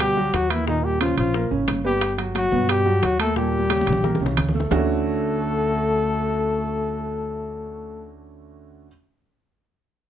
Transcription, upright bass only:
Already playing: D2
0.33 D#2
1.17 A#1
1.51 A1
1.68 G1
2.52 G2
3.02 D#2
3.87 A#1
4.20 C2
4.37 D2
4.71 D2

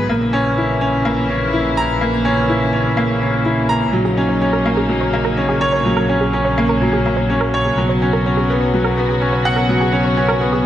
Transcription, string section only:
0.09 C#3 E3 A#3 E4
3.94 F#3 D#4
5.85 C#4
7.78 B3 F#4

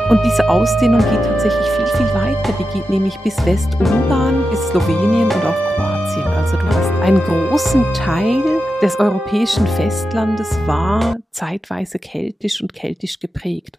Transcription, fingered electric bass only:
0.06 G#1
0.53 A1
1.00 A#1
1.95 G1
3.39 D2
3.86 D#2
4.81 G2
5.77 G2
6.26 E2
6.72 F2
7.67 C2
9.58 F2
10.52 D#2

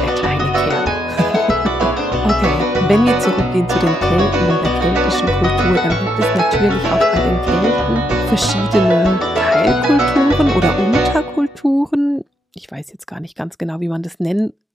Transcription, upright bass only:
0.23 F#1
0.86 E2
1.49 B1
2.11 B1
2.75 F#1
3.38 B1
4.01 F#1
4.64 B1
5.27 F#1
5.90 A1
6.53 E1
7.15 B1
7.47 D2
7.79 C#2
8.10 B1
8.42 A1
9.05 E2
9.67 B1
10.30 F#1
10.93 B1

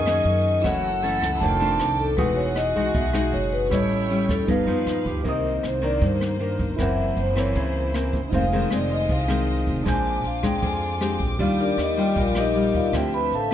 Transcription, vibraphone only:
0.06 D#5
0.45 D#5
0.64 F#5
1.40 A5
1.60 A5
1.99 A4
2.17 B4
2.36 C#5
2.56 D#5
2.95 E5
3.33 C#5
3.53 B4
3.72 C#5
4.30 A4
4.49 B4
5.28 D#5
5.67 C5
5.85 D5
6.04 C5
6.81 E5
7.20 C5
7.38 C#5
7.59 C5
8.35 F5
8.73 D5
8.92 D#5
9.12 F5
9.89 G#5
10.27 F5
10.46 G5
10.66 G#5
11.61 D4 G4 A#4 D5
11.81 D#4 G4 A#4 D#5
11.99 G4 D5 D#5 G5
12.19 F4 A#4 D5 F5
12.38 D#4 G4 A#4 D#5
12.76 F4 A#4 D5 F5
12.96 G4 G5
13.14 B4 B5
13.35 A4 E5 F5 A5

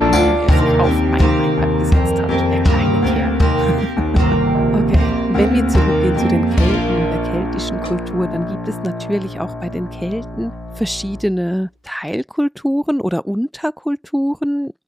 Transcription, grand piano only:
0.13 D2
0.49 D#2
0.85 D#2
1.20 D#3
1.57 D#2
1.92 F2
2.29 F2
2.66 G2
3.02 D2
3.40 D#2
3.96 D#2
4.16 G1
4.55 A#1
5.34 D2
5.75 D#2
6.15 F2
6.58 A#1

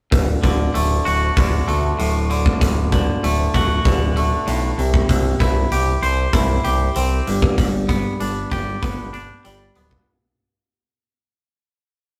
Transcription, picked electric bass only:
0.12 D1
0.44 D1
0.75 D1
1.06 D1
1.37 D1
1.68 D2
1.99 D1
2.61 D1
3.23 D1
3.55 D1
3.85 D1
4.47 B1
4.78 C2
5.09 C2
5.40 C2
5.71 C2
6.02 C2
6.34 C2
6.65 C2
6.96 C2
7.27 G1
7.58 G1
8.21 G1
8.51 G1
8.83 G1
9.46 G1
9.76 D1

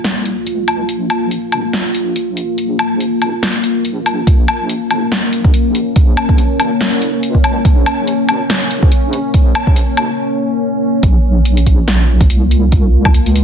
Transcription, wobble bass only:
0.04 C2
0.47 C#2
0.89 A#1
1.95 A#1
2.58 A#1
3.85 A#1
4.27 A#1
5.33 A#1
5.96 A#1
6.55 A1
6.80 C2
7.23 C#2
7.65 A#1
8.24 A1
8.71 A#1
9.34 A#1
11.03 A#1
12.30 C2
13.14 C#2

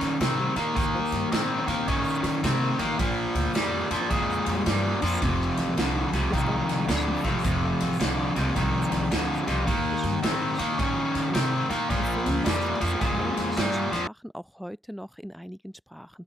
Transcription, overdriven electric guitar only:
Already playing: D#3 C#4
0.21 D#3 C4
0.56 D#3 A#3
0.75 D#3 A#3
1.32 D#3 C4
1.66 D#3 A#3
1.88 D#3 C#4
2.43 D#3 C4
2.79 D#3 A#3
2.99 A#2 F3
3.55 A#2 G3
3.91 A#2 F3
4.10 A#2 G#3
4.66 A#2 G3
5.02 A#2 F3
5.22 F2 C3
5.77 F2 D3
6.13 F2 C3
6.32 F2 D#3
6.88 F2 D3
7.24 F2 C3
7.44 F2 C3
7.99 F2 D3
8.35 F2 C3
8.55 F2 D#3
9.11 F2 D3
9.46 F2 C3
9.66 D#3 A#3
10.23 D#3 C4
10.58 D#3 A#3
10.78 D#3 C#4
11.33 D#3 C4
11.69 D#3 A#3
11.90 A#2 F3
12.45 A#2 G3
12.80 A#2 F3
13.01 A#2 G#3
13.57 A#2 G3
13.92 A#2 F3

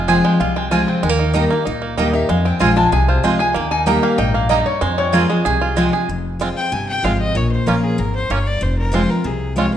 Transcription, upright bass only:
Already playing: F1
0.40 C2
1.03 D#2
1.67 C#2
1.98 D#2
2.29 F2
2.61 A#1
2.92 C2
3.24 C#2
3.55 D#2
4.18 A#1
4.82 F2
5.46 C2
6.09 F1
6.72 G1
7.04 G#1
7.35 A#1
7.67 A#1
7.99 G#1
8.30 G1
8.62 F1
9.25 C2

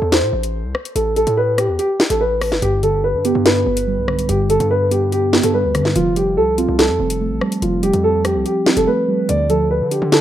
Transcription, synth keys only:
2.62 G2
2.83 D3
3.25 B3
3.67 B3
3.87 G3
4.08 D3
4.29 G2
4.50 D3
4.91 B3
5.33 B3
5.54 G3
5.75 D3
5.96 F3
6.17 G3
6.58 C4
7.00 C4
7.21 A3
7.41 G3
7.62 F3
7.83 G3
8.25 C4
8.66 C4
8.87 A3
9.08 G3
9.29 D3
9.50 F3
9.91 D4

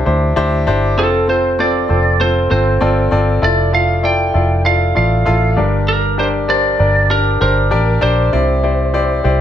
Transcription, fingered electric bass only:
0.06 D2
0.37 D2
0.67 G1
0.98 F1
1.90 F1
2.51 G1
2.82 G1
3.12 G1
3.42 F1
4.35 F1
4.97 A1
5.27 A1
5.57 G1
6.80 G1
7.41 G1
7.72 A1
8.02 A#1
8.33 C2
9.25 C2

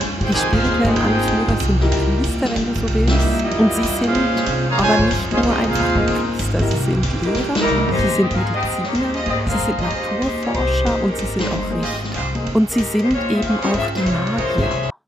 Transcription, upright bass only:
0.00 G2
0.12 F2
0.24 C#2
0.33 F2
0.53 muted upright bass stroke
0.65 D#2
0.85 muted upright bass stroke
0.97 G#1
1.28 A#1
1.60 C2
1.92 C#2
2.24 D#2
2.56 A#1
2.87 C2
3.20 D#2
3.51 F2
3.83 G2
4.16 A#2
4.47 C3
4.79 G#2
5.11 G2
5.22 F2
5.32 C#2
5.43 F2
5.54 D#2
5.65 C2
5.75 D#2
6.07 A#1
6.39 G#1
6.71 C2
7.03 G#1
7.24 muted upright bass stroke
7.36 A#1
7.55 muted upright bass stroke
7.66 C2
7.99 F2
8.31 G#2
8.63 F2
8.95 D#2
9.27 G#2
9.58 G2
9.90 F2
10.22 D#2
10.55 C2
10.86 A#1
11.18 G#1
11.51 G1
11.82 G#1
12.15 C2
12.47 F2
12.68 muted upright bass stroke
12.79 G#2
13.11 A#2
13.42 F2
13.74 G#2
14.06 C3
14.38 F2
14.69 C2

